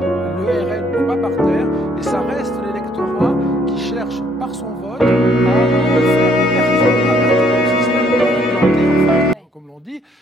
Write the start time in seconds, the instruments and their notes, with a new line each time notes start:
Already playing: felt piano F#1 F#2 F#3 C#4 D#4 F#4 A#4 B4 D#5 F5
0.00 felt piano C#5
0.06 felt piano F4
0.47 felt piano B4
0.52 felt piano F4
0.93 felt piano A#4
0.98 felt piano C#4
1.38 felt piano D2 D3 F#3 E4 A4 D5
1.42 felt piano D4
2.06 felt piano G#4
2.11 felt piano B3
2.98 felt piano A3 F#4
3.20 felt piano C#2 C#3 F3 C#4 F4 B4
3.25 felt piano G#3
5.00 felt piano B1 B2 A#3 D#4 C#5, clean electric guitar F#3, cello D#4
5.47 clean electric guitar C#4
5.95 felt piano C#4 D#4 A#4
6.80 felt piano A#2 D#4 C#5
6.85 felt piano D#4 F#4 B4
7.29 felt piano F#4 A#4 C#5
8.12 felt piano B4
8.19 felt piano F#4 B4 D5
8.62 felt piano D2 D3 F#3 E4 B4, clean electric guitar F#3, cello D4
9.08 clean electric guitar B3, felt piano E5